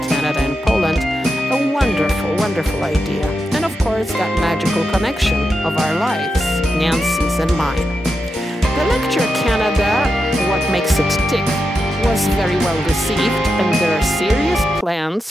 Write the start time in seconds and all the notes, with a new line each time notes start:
Already playing: C3
0.08 G3 A#3 D#4 G4 D#5, snare, tambourine, crash
0.37 C3 A#3 D#4 G4, kick, tambourine, crash
0.64 C3 G3 A#3 D#4 G4 D#5, kick, tambourine, crash
0.68 G2
0.93 C3 A#3 D#4 G4, kick, crash
0.98 F5
1.22 G3 A#3 D#4 G4, snare, tambourine, crash
1.26 D#5
1.50 A#3 D#4 G4, tambourine, crash
1.80 G2 D3 G3 A#3 D4 G4 D5, kick, tambourine, crash
2.09 G2 G3 A#3 D4 G4, kick, tambourine, crash
2.37 G3 A#3 D4 G4, snare, tambourine, crash
2.66 G2 G3 A#3 D4 G4, kick, tambourine, crash
2.82 snare
2.94 G2 D3 G3 A#3 D4 G4, kick, tambourine, crash
3.23 G2 G3 A#3 D4 G4, kick, crash
3.38 snare
3.49 G3 A#3 D4 G4, snare, tambourine, crash
3.80 G#2 C4 F4 G4, kick, tambourine, crash
4.08 G#2 G#3 C4 F4 G4, tambourine, crash
4.15 C5
4.37 G#2 C4 F4 G4, kick, tambourine, crash
4.64 G#3 C4 F4 G4, snare, tambourine, crash
4.70 D#5
4.93 G#2 C4 F4 G4, kick, tambourine, crash
5.21 C2 G#3 C4 F4 G4, kick, tambourine, crash
5.26 D#5
5.50 G#2 C4 F4 G4 F5, kick, crash
5.77 G#3 C4 F4 G4, snare, tambourine, crash
5.83 F5
6.06 C4 F4 G4, tambourine, crash
6.10 G5
6.34 A#1 A#2 D3 F3 C4 D4 A#4, kick, tambourine, crash
6.41 F5
6.63 A#1 F3 C4 D4 A#4 D#5, kick, tambourine, crash
6.92 F3 C4 D4 A#4 D5, snare, tambourine, crash
7.20 A#1 F3 C4 D4 A#4, kick, tambourine, crash
7.47 A#1 A#2 D3 F3 C4 D4 A#4, kick, crash
7.77 A#1 F3 C4 D4 A#4, kick, tambourine, crash
8.04 F3 C4 D4 A#4, snare, tambourine, crash
8.34 A#2 F3 C4 D4 A#4, tambourine, crash
8.61 C2 C3 D#3 G3 A#3 D#4 A#4 C5, kick, tambourine, crash
8.66 D#4 G4
8.77 G3 D#4 G4
8.90 C3 D#3 G3 A#3 D#4 G4 A#4, kick, tambourine, crash
9.06 G3 D#4 G4
9.18 C3 D#3 G3 A#3 D#4 A#4 D#5, snare, tambourine, crash
9.23 D#4 G4
9.47 C2 D#3 G3 A#3 D#4 A#4 D#5, kick, tambourine, crash
9.52 G4
9.64 G3 D#4 G4
9.75 G2 C3 G3 A#3 D#4 A#4 D#5, kick, tambourine, crash
9.93 G3 D#4 G4
10.04 C2 A#3 D#4 A#4 F5, kick, crash
10.21 G3 D#4 G4
10.32 C3 D#3 G3 A#3 D#4 A#4, snare, tambourine, crash
10.37 G3 D#4 G4 D#5
10.61 D#3 G3 D#4 G4 A#4, tambourine, crash
10.65 A#3
10.76 G3 D#4 G4
10.90 G1 G2 D3 G3 A#3 D4 G4, kick, tambourine, crash
10.97 D5
11.05 G3 A#3 D4 G4
11.19 G1 G3 A#3 D4 G4, kick, tambourine, crash
11.33 G3 A#3 D4 G4
11.46 G2 D3 G3 A#3 D4 G4, snare, tambourine, crash
11.50 G4
11.75 G1 G3 A#3 D4 G4, kick, tambourine, crash
11.90 G3 A#3 D4 G4, snare
12.03 G1 G2 D3 G3 A#3 D4 G4, kick, tambourine, crash
12.16 G3 A#3 D4 G4
12.31 G1 A#3 D4 G4, kick, crash
12.36 G3
12.46 G3 A#3 D4 G4, snare
12.59 G2 D3 G3 A#3 D4 G4, snare, tambourine, crash
12.88 G#1 G#3 C4 F4 G4 G#4, kick, tambourine, crash
13.02 C4 F4 G#4
13.16 G#1 G#3 C4 F4 G4 G#4 C5, tambourine, crash
13.31 C4 F4 G#4
13.45 G#2 G#3 C4 F4 G4 G#4, kick, tambourine, crash
13.49 C4
13.59 C4 F4 G#4
13.72 G#3 C4 F4 G4 D#5, snare, tambourine, crash
13.76 G#4
13.99 G#1 G#3 C4 F4 G4 F5, kick, tambourine, crash
14.04 G#4
14.16 C4 F4 G#4
14.27 C2 G#3 C4 F4 G4, kick, tambourine, crash
14.45 C4 F4 G#4
14.55 G#1 C4 F4 G4 D5, kick, crash
14.73 C4 F4 G#4